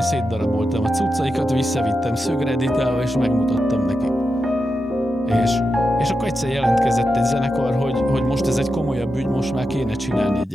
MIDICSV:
0, 0, Header, 1, 2, 480
1, 0, Start_track
1, 0, Key_signature, -4, "minor"
1, 0, Tempo, 925926
1, 924, Tempo, 896861
1, 1407, Time_signature, 3, 2, 24, 8
1, 1884, Tempo, 872093
1, 5661, End_track
2, 0, Start_track
2, 0, Title_t, "Grand piano"
2, 0, Program_c, 0, 0
2, 0, Note_on_c, 0, 41, 38
2, 0, Note_on_c, 0, 77, 62
2, 59, Control_c, 0, 64, 127
2, 195, Note_off_c, 0, 41, 0
2, 208, Note_on_c, 0, 60, 27
2, 210, Note_on_c, 0, 62, 28
2, 210, Note_on_c, 0, 68, 26
2, 211, Note_on_c, 0, 72, 31
2, 440, Note_off_c, 0, 77, 0
2, 440, Note_on_c, 0, 79, 59
2, 669, Note_off_c, 0, 60, 0
2, 670, Note_off_c, 0, 62, 0
2, 670, Note_off_c, 0, 68, 0
2, 670, Note_off_c, 0, 72, 0
2, 695, Note_on_c, 0, 60, 31
2, 698, Note_on_c, 0, 62, 30
2, 698, Note_on_c, 0, 68, 29
2, 699, Note_on_c, 0, 72, 32
2, 915, Note_on_c, 0, 77, 60
2, 921, Note_off_c, 0, 79, 0
2, 1149, Note_off_c, 0, 60, 0
2, 1150, Note_off_c, 0, 62, 0
2, 1150, Note_off_c, 0, 68, 0
2, 1151, Note_off_c, 0, 72, 0
2, 1168, Note_on_c, 0, 60, 29
2, 1172, Note_on_c, 0, 62, 28
2, 1172, Note_on_c, 0, 68, 28
2, 1176, Note_on_c, 0, 72, 30
2, 1387, Note_off_c, 0, 60, 0
2, 1388, Note_off_c, 0, 62, 0
2, 1388, Note_off_c, 0, 68, 0
2, 1390, Note_off_c, 0, 72, 0
2, 1399, Note_on_c, 0, 75, 64
2, 1402, Note_off_c, 0, 77, 0
2, 1407, Note_on_c, 0, 36, 40
2, 1416, Control_c, 0, 64, 0
2, 1505, Control_c, 0, 64, 127
2, 1640, Note_off_c, 0, 36, 0
2, 1650, Note_on_c, 0, 58, 29
2, 1651, Note_on_c, 0, 60, 28
2, 1654, Note_on_c, 0, 72, 32
2, 1655, Note_on_c, 0, 67, 28
2, 1880, Note_off_c, 0, 75, 0
2, 1882, Note_on_c, 0, 74, 55
2, 2105, Note_off_c, 0, 58, 0
2, 2105, Note_off_c, 0, 60, 0
2, 2107, Note_off_c, 0, 67, 0
2, 2107, Note_off_c, 0, 72, 0
2, 2126, Note_on_c, 0, 58, 29
2, 2130, Note_on_c, 0, 60, 32
2, 2131, Note_on_c, 0, 67, 30
2, 2135, Note_on_c, 0, 72, 32
2, 2357, Note_on_c, 0, 75, 60
2, 2363, Note_off_c, 0, 74, 0
2, 2579, Note_off_c, 0, 58, 0
2, 2581, Note_off_c, 0, 60, 0
2, 2582, Note_off_c, 0, 67, 0
2, 2584, Note_off_c, 0, 72, 0
2, 2610, Note_on_c, 0, 58, 29
2, 2614, Note_on_c, 0, 60, 28
2, 2614, Note_on_c, 0, 67, 29
2, 2619, Note_on_c, 0, 72, 29
2, 2824, Note_off_c, 0, 58, 0
2, 2825, Note_off_c, 0, 60, 0
2, 2826, Note_off_c, 0, 67, 0
2, 2828, Note_off_c, 0, 72, 0
2, 2837, Note_off_c, 0, 75, 0
2, 2837, Note_on_c, 0, 77, 63
2, 2842, Note_on_c, 0, 34, 41
2, 2849, Control_c, 0, 64, 0
2, 2948, Control_c, 0, 64, 127
2, 3073, Note_on_c, 0, 80, 66
2, 3079, Note_off_c, 0, 34, 0
2, 3080, Note_on_c, 0, 58, 29
2, 3084, Note_off_c, 0, 77, 0
2, 3086, Note_on_c, 0, 61, 29
2, 3087, Note_on_c, 0, 72, 33
2, 3088, Note_on_c, 0, 70, 29
2, 3543, Note_off_c, 0, 58, 0
2, 3546, Note_off_c, 0, 61, 0
2, 3547, Note_off_c, 0, 70, 0
2, 3547, Note_off_c, 0, 72, 0
2, 3562, Note_off_c, 0, 80, 0
2, 3564, Note_on_c, 0, 79, 70
2, 3572, Note_on_c, 0, 61, 31
2, 3574, Note_on_c, 0, 58, 31
2, 3578, Note_on_c, 0, 70, 30
2, 3579, Note_on_c, 0, 72, 33
2, 3804, Note_on_c, 0, 77, 65
2, 3805, Note_off_c, 0, 79, 0
2, 4026, Note_off_c, 0, 61, 0
2, 4027, Note_off_c, 0, 58, 0
2, 4028, Note_off_c, 0, 70, 0
2, 4029, Note_off_c, 0, 72, 0
2, 4051, Note_on_c, 0, 58, 29
2, 4051, Note_on_c, 0, 70, 28
2, 4053, Note_on_c, 0, 61, 29
2, 4058, Note_on_c, 0, 72, 32
2, 4266, Note_off_c, 0, 58, 0
2, 4266, Note_off_c, 0, 70, 0
2, 4267, Note_off_c, 0, 61, 0
2, 4270, Note_off_c, 0, 72, 0
2, 4284, Note_off_c, 0, 77, 0
2, 4285, Note_on_c, 0, 72, 60
2, 4292, Note_on_c, 0, 37, 43
2, 4294, Control_c, 0, 64, 0
2, 4398, Control_c, 0, 64, 127
2, 4521, Note_off_c, 0, 37, 0
2, 4532, Note_on_c, 0, 61, 33
2, 4534, Note_on_c, 0, 55, 32
2, 4537, Note_on_c, 0, 65, 30
2, 4538, Note_on_c, 0, 67, 33
2, 4983, Note_off_c, 0, 61, 0
2, 4984, Note_off_c, 0, 55, 0
2, 4985, Note_off_c, 0, 65, 0
2, 4986, Note_off_c, 0, 67, 0
2, 5001, Note_off_c, 0, 72, 0
2, 5001, Note_on_c, 0, 55, 33
2, 5001, Note_on_c, 0, 61, 32
2, 5005, Note_on_c, 0, 65, 33
2, 5006, Note_on_c, 0, 67, 36
2, 5219, Note_off_c, 0, 55, 0
2, 5219, Note_off_c, 0, 61, 0
2, 5220, Note_off_c, 0, 65, 0
2, 5221, Note_off_c, 0, 67, 0
2, 5242, Note_on_c, 0, 36, 43
2, 5249, Control_c, 0, 64, 0
2, 5335, Control_c, 0, 64, 127
2, 5476, Note_off_c, 0, 36, 0
2, 5480, Note_on_c, 0, 75, 63
2, 5487, Note_on_c, 0, 55, 34
2, 5488, Note_on_c, 0, 58, 33
2, 5491, Note_on_c, 0, 62, 31
2, 5494, Note_on_c, 0, 67, 35
2, 5661, Note_off_c, 0, 55, 0
2, 5661, Note_off_c, 0, 58, 0
2, 5661, Note_off_c, 0, 62, 0
2, 5661, Note_off_c, 0, 67, 0
2, 5661, Note_off_c, 0, 75, 0
2, 5661, End_track
0, 0, End_of_file